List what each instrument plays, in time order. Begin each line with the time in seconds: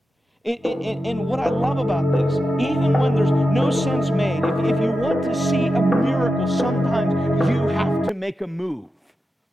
0.51 string machine F#2 C#3 E4 A4, synth texture D#5
0.65 high bongo
1.46 high bongo
2.13 high bongo
2.95 high bongo
3.62 high bongo
4.43 high bongo
4.84 string machine C#3 G#4
5.11 high bongo
5.92 high bongo
6.60 high bongo
7.41 high bongo